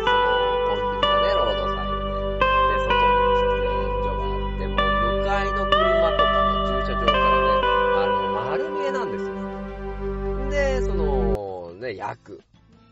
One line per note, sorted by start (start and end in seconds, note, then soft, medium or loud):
0.00 8.56 G1 medium
0.00 11.35 G3 medium
0.00 11.35 G4 medium
0.00 0.10 A4 medium
0.07 1.02 B4 medium
1.03 2.49 D5 medium
2.41 2.90 C5 medium
2.90 4.86 B4 medium
4.78 5.72 D5 medium
5.72 6.19 E5 loud
6.19 7.07 D5 medium
7.08 7.16 D5 medium
7.14 7.62 C5 medium
7.63 8.32 B4 medium
8.61 11.35 G1 medium